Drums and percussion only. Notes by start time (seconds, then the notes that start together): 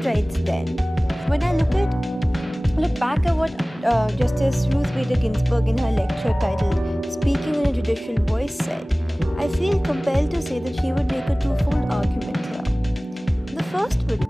0.04 closed hi-hat
0.14 kick, closed hi-hat
0.35 closed hi-hat
0.46 closed hi-hat
0.67 closed hi-hat
0.78 closed hi-hat
0.97 kick, closed hi-hat
1.10 snare, closed hi-hat
1.28 kick
1.41 closed hi-hat
1.59 kick, closed hi-hat
1.72 kick, closed hi-hat
2.03 closed hi-hat
2.22 kick, closed hi-hat
2.35 snare, closed hi-hat
2.54 closed hi-hat
2.64 kick, closed hi-hat
2.84 closed hi-hat
2.96 closed hi-hat
3.16 kick
3.27 kick, closed hi-hat
3.47 closed hi-hat
3.59 snare, closed hi-hat
3.91 closed hi-hat
4.09 closed hi-hat
4.21 kick, closed hi-hat
4.53 closed hi-hat
4.71 kick, closed hi-hat
4.84 snare, closed hi-hat
5.03 closed hi-hat
5.14 kick, closed hi-hat
5.34 closed hi-hat
5.46 closed hi-hat
5.78 closed hi-hat
5.97 kick, closed hi-hat
6.09 snare, closed hi-hat
6.27 kick
6.41 closed hi-hat
6.59 kick, closed hi-hat
6.72 kick, closed hi-hat
7.03 closed hi-hat
7.22 kick, closed hi-hat
7.35 snare, closed hi-hat
7.54 closed hi-hat
7.65 kick, closed hi-hat
7.85 closed hi-hat
7.96 closed hi-hat
8.17 kick
8.28 kick, closed hi-hat
8.48 closed hi-hat
8.60 snare, closed hi-hat
8.91 closed hi-hat
9.09 closed hi-hat
9.22 kick, closed hi-hat
9.41 closed hi-hat
9.53 closed hi-hat
9.72 kick, closed hi-hat
9.85 snare, closed hi-hat
10.04 closed hi-hat
10.14 kick, closed hi-hat
10.34 closed hi-hat
10.46 closed hi-hat
10.66 closed hi-hat
10.78 closed hi-hat
10.97 kick, closed hi-hat
11.09 snare, closed hi-hat
11.27 kick
11.41 closed hi-hat
11.59 kick, closed hi-hat
11.71 kick, closed hi-hat
11.91 closed hi-hat
12.03 kick, closed hi-hat
12.21 closed hi-hat
12.35 snare, closed hi-hat
12.54 closed hi-hat
12.65 closed hi-hat
12.84 closed hi-hat
12.96 closed hi-hat
13.16 closed hi-hat
13.27 kick, closed hi-hat
13.48 closed hi-hat
13.59 snare, closed hi-hat
13.79 closed hi-hat
13.91 closed hi-hat
14.09 closed hi-hat
14.22 kick, closed hi-hat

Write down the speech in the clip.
rights, then, when I look at look back at what uh, Justice Ruth Bader Ginsburg in her lecture titled Speaking in a Judicial Voice said, I feel compelled to say that she would make a twofold argument here. The first would